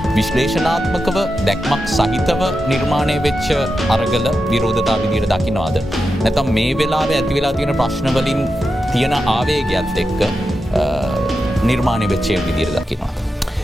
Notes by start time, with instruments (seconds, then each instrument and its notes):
Already playing: string machine E3 A3 C#4
0.04 analog synth bass A1, fm electric piano E4 A4 C#5, analog synth lead A5, kick, closed hi-hat
0.31 analog synth bass A1, fm electric piano E4 A4 C#5, closed hi-hat
0.45 closed hi-hat
0.58 analog synth bass A1, analog synth lead F#5, snare, closed hi-hat
0.85 analog synth bass A1, kick, closed hi-hat
0.98 closed hi-hat
1.11 analog synth lead E5, closed hi-hat
1.38 analog synth bass A1, closed hi-hat
1.52 closed hi-hat
1.65 analog synth bass A1, analog synth lead G#5, snare, clap, closed hi-hat
1.92 analog synth bass E1, fm electric piano E4 A4 C#5, analog synth lead F#5, kick, open hi-hat
2.05 closed hi-hat
2.18 analog synth bass F#1, string machine F#3, fm electric piano F#4 A4 C#5, kick, closed hi-hat
2.45 analog synth bass F#1, fm electric piano F#4 A4 C#5, analog synth lead E5, closed hi-hat
2.59 closed hi-hat
2.72 analog synth bass F#1, snare, closed hi-hat
2.99 analog synth bass F#1, analog synth lead F#5, kick, closed hi-hat
3.12 closed hi-hat
3.26 analog synth lead F#5, kick, closed hi-hat
3.52 analog synth bass F#1, analog synth lead D#5, closed hi-hat
3.66 closed hi-hat
3.79 analog synth bass F#1, analog synth lead C#5, snare, clap, closed hi-hat
4.06 analog synth bass E1, fm electric piano F#4 A4 C#5, analog synth lead C#5, open hi-hat
4.19 closed hi-hat
4.33 analog synth bass F#1, fm electric piano F#4 A4 D#5, kick, closed hi-hat
4.60 analog synth bass F#1, fm electric piano F#4 A4 C#5, closed hi-hat
4.73 closed hi-hat
4.86 analog synth bass F#1, snare, closed hi-hat
5.13 analog synth bass F#1, kick, open hi-hat
5.26 closed hi-hat
5.40 kick, closed hi-hat
5.67 analog synth bass F#1, fm electric piano F#5, closed hi-hat
5.80 closed hi-hat
5.93 analog synth bass F#1, fm electric piano G#5, snare, clap, closed hi-hat
6.20 analog synth bass G#1, fm electric piano F#4 A4 C#5 A5, kick, closed hi-hat
6.34 closed hi-hat
6.47 analog synth bass A1, string machine E3 A3 C#4, synth arpeggio sound E4, fm electric piano E4 A4 C#5, kick
6.60 synth arpeggio sound D#4
6.74 analog synth bass A1, synth arpeggio sound C#4, analog synth lead C#5
7.00 analog synth bass A1, synth arpeggio sound C#4, snare
7.14 synth arpeggio sound E4
7.27 analog synth bass A1, synth arpeggio sound F#4, kick
7.41 synth arpeggio sound E4
7.54 synth arpeggio sound F#4, analog synth lead E5, kick
7.68 synth arpeggio sound E4
7.81 analog synth bass A1, synth arpeggio sound C#4, fm electric piano E4 A4 C#5
7.94 synth arpeggio sound E4
8.08 analog synth bass A1, synth arpeggio sound D#4, analog synth lead E5, snare
8.35 analog synth bass E1, synth arpeggio sound C#4
8.61 analog synth bass F#1, string machine C#3 F#3 F#4, synth arpeggio sound E4, fm electric piano F#4 A4 C#5, analog synth lead F#5, kick, closed hi-hat
8.75 synth arpeggio sound D#4
8.88 analog synth bass F#1, synth arpeggio sound C#4, closed hi-hat
9.02 closed hi-hat
9.15 analog synth bass F#1, synth arpeggio sound C#4, snare, closed hi-hat
9.28 synth arpeggio sound D#4
9.42 analog synth bass F#1, synth arpeggio sound E4, analog synth lead A5, kick, closed hi-hat
9.55 synth arpeggio sound D#4, closed hi-hat
9.68 synth arpeggio sound E4, kick, closed hi-hat
9.82 synth arpeggio sound D#4
9.95 analog synth bass F#1, synth arpeggio sound C#4, fm electric piano F#4 A4 B4, closed hi-hat
10.09 synth arpeggio sound E4, closed hi-hat
10.22 analog synth bass F#1, synth arpeggio sound D#4, snare, closed hi-hat
10.49 analog synth bass A1, synth arpeggio sound C#4, kick, closed hi-hat
10.62 closed hi-hat
10.76 analog synth bass B1, string machine B3 D#4, synth arpeggio sound F#4, fm electric piano F#4 B4 D#5, kick, closed hi-hat
10.89 synth arpeggio sound D#4
11.02 analog synth bass B1, synth arpeggio sound C#4, analog synth lead C#5, closed hi-hat
11.16 closed hi-hat
11.29 analog synth bass B1, synth arpeggio sound C#4, snare, closed hi-hat
11.43 synth arpeggio sound D#4
11.56 analog synth bass B1, synth arpeggio sound E4, kick, closed hi-hat
11.69 synth arpeggio sound D#4, closed hi-hat
11.83 synth arpeggio sound F#4, analog synth lead D#5, kick, closed hi-hat
11.96 synth arpeggio sound D#4
12.10 analog synth bass B1, synth arpeggio sound B3, fm electric piano F#4 B4 D#5, closed hi-hat
12.23 synth arpeggio sound E4, closed hi-hat
12.36 analog synth bass B1, synth arpeggio sound D#4, analog synth lead D#5, snare, closed hi-hat
12.63 analog synth bass A1, synth arpeggio sound B3, open hi-hat
12.76 closed hi-hat